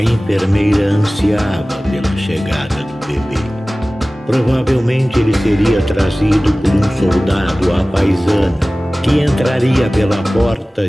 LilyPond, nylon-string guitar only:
\new Staff \with { instrumentName = "Nylon-string guitar" } { \time 4/4 \key g \major \tempo 4 = 91 << { <f b d'>8 r16 <f b d'>8 <f b d'>8 <g a e'>4 <g a e'>8. <g a e'>8 | <a c' fis'>8 r16 <a c' fis'>8. <a c' fis'>4 <a c' fis'>8 <a c' fis'>8. <d' fis' b'>16~ | <d' fis' b'>8 <d' fis' b'>8 <d' fis' b'>4 <g bes e'>16 r16 <g bes e'>16 <g bes e'>8. <g bes e'>8 | <c' e' a'>8 <c' e' a'>16 r16 <c' e' a'>8. r16 <g b e'>16 r16 <g b e'>16 <g b e'>8. <g b e'>8 | } \\ { g,4 d4 c4 g,4 | d4 a,4 d4 a,4 | g4 d4 c4 g,4 | f4 c4 g,4 g,4 | } >> }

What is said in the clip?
enfermeira ansiava pela chegada do bebê. Provavelmente ele seria trazido por um soldado à paisana que entraria pela porta